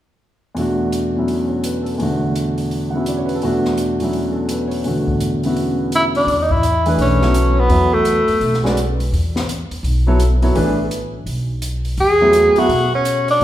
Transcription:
0.55 grand piano E2 B2 A3 D4, open hi-hat
0.60 grand piano F#4
0.92 closed hi-hat
1.16 grand piano B2 F#3 C#4 E4
1.28 open hi-hat
1.48 grand piano C#5
1.64 grand piano B4, closed hi-hat
1.83 grand piano A4, open hi-hat
1.98 grand piano E2 B2 D3 A3, open hi-hat
2.03 grand piano F#4
2.36 closed hi-hat
2.58 open hi-hat
2.71 open hi-hat
2.90 grand piano C#3 B3 F#5
2.95 grand piano E4 F#4 E5
3.06 grand piano D5, closed hi-hat
3.17 grand piano C#5
3.26 grand piano B4, open hi-hat
3.35 grand piano A4
3.42 grand piano E2 B2 A3 D4 F#4, open hi-hat
3.65 snare
3.78 closed hi-hat
4.00 grand piano B2 F#3 C#4 E4, open hi-hat
4.13 open hi-hat
4.32 grand piano A4
4.49 grand piano B4, closed hi-hat
4.68 grand piano C#5, open hi-hat
4.84 grand piano E2 B2 D3 A3 F#4, open hi-hat
5.07 kick
5.20 closed hi-hat
5.44 grand piano C#3 B3 E4 F#4, open hi-hat
5.56 open hi-hat
5.92 tenor saxophone E4, closed hi-hat
6.15 tenor saxophone D4, open hi-hat
6.27 upright bass E2, open hi-hat
6.42 tenor saxophone D#4
6.50 tenor saxophone E4, kick
6.63 closed hi-hat
6.86 grand piano E3 A3 D4 G#4 B4, open hi-hat
6.98 upright bass B1, tenor saxophone C#4, open hi-hat
7.22 grand piano F#3 B3 E4 A4 C#5, snare
7.34 closed hi-hat
7.60 tenor saxophone B3
7.69 upright bass E2, grand piano F#3 B3 E4 A4 C#5, open hi-hat
7.93 tenor saxophone A3
8.05 closed hi-hat
8.28 muted upright bass stroke, open hi-hat
8.41 upright bass B1, open hi-hat
8.54 snare
8.63 grand piano G#3 C#4 F#4 B4 D5, snare
8.77 closed hi-hat
9.00 open hi-hat
9.12 upright bass E2, open hi-hat
9.36 snare
9.49 closed hi-hat
9.71 muted upright bass stroke, open hi-hat
9.83 upright bass B1, open hi-hat
10.07 grand piano F#3 B3 E4 A4 C#5
10.20 closed hi-hat
10.42 grand piano F#3 B3 E4 A4 C#5, open hi-hat
10.55 upright bass A1, grand piano E3 A3 D4 G#4 B4, open hi-hat
10.91 closed hi-hat
11.26 upright bass B1, open hi-hat
11.62 closed hi-hat
11.85 open hi-hat
11.97 upright bass E2, tenor saxophone G#4, open hi-hat
12.21 grand piano F#3 A3 B3 E4 C#5
12.33 closed hi-hat
12.56 grand piano F#3 B3 E4 A4 E5, tenor saxophone F#4, muted upright bass stroke, open hi-hat
12.68 upright bass B2, open hi-hat
12.95 tenor saxophone C#4
13.05 closed hi-hat
13.28 tenor saxophone D4, open hi-hat
13.40 upright bass E2

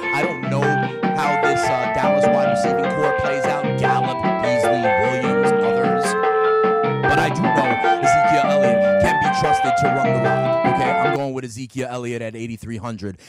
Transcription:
Already playing: upright bass F2, clarinet F4
0.02 cuban tres A4, high bongo, high conga, maracas
0.23 high bongo, high conga, high timbale, short guiro, maracas
0.42 upright bass C2, cuban tres E5, short guiro, maracas
0.62 cuban tres G4, high bongo, high conga, high timbale, long guiro, maracas
0.82 upright bass E2, cuban tres A#4, high bongo, high conga, maracas
1.03 upright bass F2, clarinet G5, high bongo, low bongo, high conga, high timbale, low timbale, short guiro, maracas
1.23 cuban tres A4, clarinet F5, high bongo, high conga, high timbale, short guiro, maracas
1.43 cuban tres F4, clarinet F5, cowbell, high conga, low agogo, long guiro, maracas
1.63 cuban tres A4, clarinet E5, high conga, low agogo
1.83 cowbell, high conga, short guiro, maracas
2.03 upright bass G2, cuban tres D5, clarinet D5, high conga, low agogo, short guiro, maracas
2.23 cowbell, high conga, low conga, low agogo, long guiro, maracas
2.44 cuban tres F5, high conga, low conga, maracas
2.63 upright bass F2, clarinet A#4, cowbell, high conga, low timbale, low agogo, short guiro, maracas
2.83 cuban tres C5, clarinet C5, cowbell, high conga, low agogo, short guiro, maracas
3.03 cowbell, high conga, low agogo, long guiro, maracas
3.24 cuban tres F5, cowbell, high conga
3.43 cowbell, high conga, low agogo, short guiro, maracas
3.63 upright bass C2, cuban tres A#4, short guiro, maracas
3.83 cuban tres G4, cowbell, high conga, low agogo, long guiro, maracas
4.03 upright bass E2, cuban tres E4, high conga
4.23 upright bass F2, clarinet E5, cowbell, high conga, low timbale, low agogo, short guiro, maracas
4.43 cuban tres A4, clarinet D5, cowbell, short guiro, maracas
4.63 cuban tres F4, clarinet D5, cowbell, high conga, low agogo, long guiro, maracas
4.83 cuban tres A4, clarinet C5, high conga, low agogo
5.03 cowbell, high conga, short guiro, maracas
5.23 upright bass G2, clarinet A#4, cuban tres D5, high conga, low agogo, short guiro, maracas
5.43 cowbell, high conga, low conga, low agogo, long guiro, maracas
5.64 cuban tres F5, high conga, maracas
5.83 upright bass F2, clarinet A4, cowbell, high conga, low agogo, short guiro, maracas
6.03 clarinet A4, cuban tres C5, cowbell, high conga, low agogo, short guiro, maracas
6.23 cowbell, high conga, low agogo, long guiro, maracas
6.44 cuban tres F5, cowbell, high conga
6.63 cowbell, high conga, low agogo, short guiro, maracas
6.83 upright bass C2, cuban tres A#4, short guiro, maracas
7.03 cuban tres G4, cowbell, high bongo, high conga, low agogo, long guiro, maracas
7.17 high bongo
7.23 cuban tres E4, high conga
7.31 low bongo
7.43 upright bass F2, clarinet A5, cowbell, low bongo, high conga, low timbale, low agogo, short guiro, maracas
7.57 low bongo
7.64 cuban tres A4, clarinet G5, cowbell, short guiro, maracas
7.70 low bongo
7.83 cuban tres F4, clarinet G5, cowbell, high conga, low agogo, long guiro, maracas
8.03 cuban tres A4, clarinet F5, high conga, low agogo, maracas
8.23 cowbell, high conga, short guiro, maracas
8.43 upright bass G2, cuban tres D5, clarinet D5, high conga, low agogo, short guiro, maracas
8.63 cowbell, high conga, low conga, low agogo, long guiro, maracas
8.84 cuban tres F5, high conga
9.03 upright bass F2, clarinet A5, cowbell, high conga, low timbale, low agogo, short guiro, maracas
9.24 cuban tres C5, clarinet G5, cowbell, high conga, low agogo, short guiro, maracas
9.44 clarinet G5, cowbell, high conga, low agogo, long guiro, maracas
9.64 cuban tres F5, clarinet F5, cowbell, high conga
9.85 cowbell, high conga, low agogo, short guiro, maracas
10.04 upright bass C2, cuban tres A#4, clarinet E5, short guiro, maracas
10.24 cuban tres G4, cowbell, high conga, low agogo, long guiro, maracas
10.44 upright bass E2, cuban tres E4, high conga
10.64 upright bass F2, clarinet G5, cowbell, high conga, low timbale, low agogo, short guiro, maracas
10.85 cuban tres A4, clarinet F5, cowbell, high conga, short guiro, maracas
11.04 cuban tres F4, cowbell, low agogo, long guiro, maracas

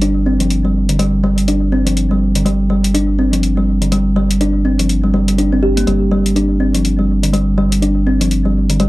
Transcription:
Already playing: analog synth bass G1
0.02 kalimba D4, closed hi-hat
0.26 kalimba C4
0.40 kalimba F3, closed hi-hat
0.50 closed hi-hat
0.65 kalimba G3
0.89 kalimba D3, closed hi-hat
0.99 kalimba G3, closed hi-hat
1.24 kalimba G3
1.38 closed hi-hat
1.48 kalimba D4, closed hi-hat
1.72 kalimba C4
1.87 kalimba F3, closed hi-hat
1.97 closed hi-hat
2.11 kalimba G3
2.35 kalimba D3, closed hi-hat
2.46 kalimba G3, closed hi-hat
2.70 kalimba G3
2.84 closed hi-hat
2.94 kalimba D4, closed hi-hat
3.19 kalimba C4
3.33 kalimba F3, closed hi-hat
3.43 closed hi-hat
3.57 kalimba G3
3.82 kalimba D3, closed hi-hat
3.92 kalimba G3, closed hi-hat
4.16 kalimba G3
4.31 closed hi-hat
4.41 kalimba D4, closed hi-hat
4.65 kalimba C4
4.79 kalimba F3, closed hi-hat
4.89 closed hi-hat
5.04 kalimba G3
5.14 kalimba G3
5.28 kalimba G3, closed hi-hat
5.38 kalimba D4, closed hi-hat
5.52 kalimba C4
5.63 kalimba G4
5.77 kalimba A#3, closed hi-hat
5.87 analog synth bass G1, kalimba G3, closed hi-hat
6.11 kalimba G3
6.26 closed hi-hat
6.36 kalimba D4, closed hi-hat
6.60 kalimba C4
6.75 kalimba F3, closed hi-hat
6.85 closed hi-hat
6.99 kalimba G3
7.23 kalimba D3, closed hi-hat
7.33 kalimba G3, closed hi-hat
7.58 kalimba G3
7.72 closed hi-hat
7.82 kalimba D4, closed hi-hat
8.07 kalimba C4
8.21 kalimba F3, closed hi-hat
8.31 closed hi-hat
8.45 kalimba G3
8.70 kalimba D3, closed hi-hat
8.80 kalimba G3, closed hi-hat

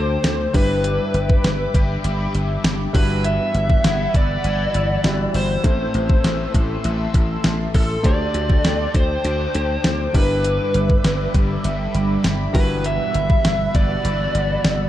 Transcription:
Already playing: slap bass D2, grand piano D3 A3 D4 G4 C5, overdriven electric guitar D3 A3 D4, analog synth pad A4 G5 C6 D6, lead electric guitar C5
0.24 slap bass D2, snare, closed hi-hat
0.53 slap bass G1, grand piano G2 G3 D4 E4 B4, overdriven electric guitar G3 D4 G4, analog synth pad G4 E5 B5 D6, lead electric guitar B4, kick, open hi-hat
0.84 closed hi-hat
1.14 slap bass G1, closed hi-hat
1.29 kick
1.44 slap bass G1, snare, closed hi-hat
1.74 slap bass G1, overdriven electric guitar D4 G4, kick, closed hi-hat
2.04 slap bass G1, overdriven electric guitar G3 D4 G4, closed hi-hat
2.34 slap bass G1, closed hi-hat
2.64 slap bass G1, snare, closed hi-hat
2.93 slap bass G1, grand piano G2 G3 E4 F#4 B4, overdriven electric guitar E3 B3 E4, analog synth pad G3 F#5 B5 E6, lead electric guitar B4, kick, open hi-hat
3.24 lead electric guitar E5, closed hi-hat
3.54 slap bass G1, closed hi-hat
3.70 kick
3.84 slap bass G1, overdriven electric guitar E3 B3 E4, snare, closed hi-hat
4.14 slap bass G1, lead electric guitar D5, kick, closed hi-hat
4.44 slap bass G1, overdriven electric guitar E3 E4, closed hi-hat
4.74 slap bass G1, closed hi-hat
5.04 slap bass G1, grand piano G3 E4 F#4 B5, snare, closed hi-hat
5.34 slap bass G1, lead electric guitar C5, open hi-hat
5.63 slap bass A1, overdriven electric guitar A2 E3 A3, grand piano A2 A3 C4 E4 C5, analog synth pad A4 E5 C6 E6, kick, closed hi-hat
5.94 slap bass A1, closed hi-hat
6.09 kick
6.24 slap bass A1, overdriven electric guitar A2 E3 A3, snare, closed hi-hat
6.54 slap bass A1, overdriven electric guitar E3 A3, kick, closed hi-hat
6.84 slap bass A1, overdriven electric guitar A2 E3 A3, closed hi-hat
7.14 slap bass A1, kick, closed hi-hat
7.44 slap bass A1, snare, closed hi-hat
7.74 slap bass A1, lead electric guitar A4, kick, open hi-hat
8.03 slap bass D2, grand piano D3 A3 D4 G4 C5, overdriven electric guitar D3 A3 D4, lead electric guitar D5, analog synth pad G5 D6, kick, closed hi-hat
8.34 slap bass D2, closed hi-hat
8.50 kick
8.64 slap bass D2, overdriven electric guitar D3 A3 D4, snare, closed hi-hat
8.94 slap bass D2, lead electric guitar C5, kick, closed hi-hat
9.24 slap bass D2, overdriven electric guitar D3 A3 D4, closed hi-hat
9.55 slap bass D2, closed hi-hat
9.84 slap bass D2, snare, closed hi-hat
10.13 slap bass G1, grand piano G2 G3 D4 E4 A#4, overdriven electric guitar G2 D3 G3, analog synth pad G3 E5 B5, lead electric guitar B4, kick, open hi-hat
10.22 grand piano B4
10.44 closed hi-hat
10.74 slap bass G1, closed hi-hat
10.90 kick
11.04 slap bass G1, overdriven electric guitar G2 D3 G3, snare, closed hi-hat
11.34 slap bass G1, overdriven electric guitar D3 G3, kick, closed hi-hat
11.64 slap bass G1, overdriven electric guitar G2 D3 G3, closed hi-hat
11.94 slap bass G1, closed hi-hat
12.24 slap bass G1, snare, closed hi-hat
12.53 slap bass G1, overdriven electric guitar E2 B2 E3, grand piano G2 G3 E4 F#4 B4, lead electric guitar B4, analog synth pad F#5 E6, kick, open hi-hat
12.84 lead electric guitar E5, closed hi-hat
13.14 slap bass G1, closed hi-hat
13.30 kick
13.45 slap bass G1, snare, closed hi-hat
13.74 slap bass G1, overdriven electric guitar B2 E3, lead electric guitar D5, kick, closed hi-hat
14.03 slap bass G1, overdriven electric guitar E2 B2 E3, closed hi-hat
14.35 slap bass G1, closed hi-hat
14.64 slap bass G1, snare, closed hi-hat

